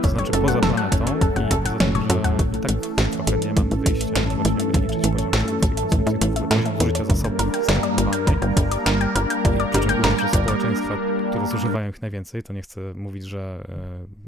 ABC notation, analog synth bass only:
X:1
M:4/4
L:1/16
Q:1/4=102
K:Amix
V:1 name="Analog synth bass" clef=bass
F,,, z F,,, z F,,, z F,,, z F,,, F,,, F,,, z F,,, z F,, z | A,,, z A,,, z A,,, z A,,, z A,,, A,,, A,,, z A,,, z A,,, z | A,,, z A,,, z A,,, z A,,, z A,,, A,, A,,, z A,, z E,, z | G,,, z G,,, z G,,, z G,,, z G,,, G,,, G,,, z G,,, z G,,, z |
G,,, z G,,, z G,,, z G,,, z8 z |]